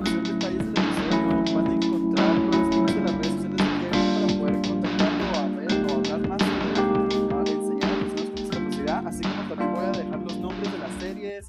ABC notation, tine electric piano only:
X:1
M:4/4
L:1/8
Q:"Swing 16ths" 1/4=85
K:Fdor
V:1 name="Tine electric piano"
[^F,=A,^C=E]3 [F,A,CE] z2 [F,A,CE] [F,A,CE] | [G,B,DF]3 [G,B,DF] z4 | [A,B,EG]3 [A,B,EG] z4 | [G,B,DF]3 [G,B,DF] z4 |]